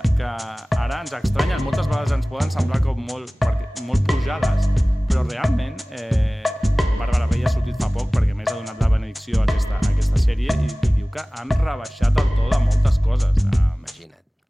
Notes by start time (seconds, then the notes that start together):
0.04 G1, kick, shaker
0.39 shaker
0.58 shaker
0.72 G1, kick, low woodblock, shaker
0.91 shaker
1.06 shaker
1.24 G1, shaker
1.39 kick, cross-stick, high tom, shaker
1.58 high tom, shaker
1.73 G1, high tom, low woodblock, shaker
1.91 mid tom, shaker
2.06 kick, mid tom, shaker
2.40 mid tom, shaker
2.59 mid tom, shaker
2.74 G1, kick, shaker
3.09 shaker
3.27 shaker
3.42 G1, kick, low woodblock, shaker
3.76 shaker
3.93 G1, shaker
4.09 kick, cross-stick, shaker
4.43 G1, low woodblock, shaker
4.62 shaker
4.77 kick, shaker
5.10 D2, shaker
5.30 shaker
5.44 G1, kick, low woodblock, shaker
5.79 shaker
5.97 shaker
6.11 G1, kick, shaker
6.45 low woodblock, shaker
6.63 G1, shaker
6.79 kick, cross-stick, shaker
7.12 D2, shaker
7.31 F1, shaker
7.46 kick, low woodblock, shaker
7.80 G1, shaker
7.99 shaker
8.13 G1, kick, shaker
8.47 low woodblock, shaker
8.66 shaker
8.81 G1, kick, shaker
9.15 shaker
9.33 G1, shaker
9.48 kick, cross-stick, low woodblock, shaker
9.82 G1, shaker
10.02 shaker
10.16 kick, shaker
10.49 D2, low woodblock, shaker
10.69 shaker
10.83 G1, kick, shaker
11.18 shaker
11.36 shaker
11.50 G1, kick, low woodblock, shaker
11.85 shaker
12.02 G1, shaker
12.18 kick, cross-stick, shaker
12.51 G1, low woodblock, shaker
12.71 shaker
12.85 kick, shaker
13.20 shaker
13.37 G2, shaker
13.53 G1, kick, shaker
13.88 shaker